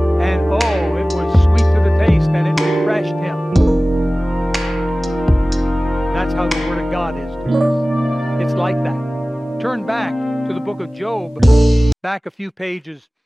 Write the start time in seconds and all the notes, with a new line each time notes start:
Already playing: D2 F3 D4 D#4 F4 G4 A4 D5 A5
0.61 finger snap, closed hi-hat
1.10 closed hi-hat
1.34 D#2, kick
1.58 closed hi-hat
2.08 D#3, kick
2.56 D#3 D4 F4 F#4, finger snap, closed hi-hat
2.60 A#4
2.66 G4
3.53 F1 F3 C4, kick, closed hi-hat
3.57 F3 C4 D#4 A#4
3.61 A4
3.67 A#4
4.54 finger snap, closed hi-hat
5.04 closed hi-hat
5.28 F1, kick
5.52 closed hi-hat
6.51 finger snap, closed hi-hat
7.46 C3 A#3
7.50 C3 D#4 D5
7.54 C#5
7.61 D5
9.46 C4
11.39 A#1 A#2 A#3, kick, closed hi-hat, crash
11.45 C4 A4
11.51 D4